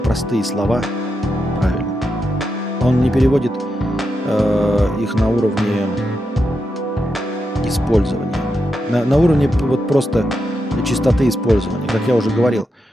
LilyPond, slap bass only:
\new Staff \with { instrumentName = "Slap bass" } { \clef bass \time 4/4 \key e \minor \tempo 4 = 76 e,,16 r8 e,,16 r8 e,,8 b,,16 r16 a,,16 g,,16 r8 e,,16 e,,16 | a,,16 r8 a,,16 r8 a,,8 a,,16 r8. a,16 r16 a,16 r16 | e,,16 r8 e,,16 r8 e,,8 b,,16 r16 a,,16 g,,16 r8 e,,16 e,,16 | a,,16 r8 a,,16 r8 a,,8 a,,16 r8. a,16 r16 a,16 r16 | }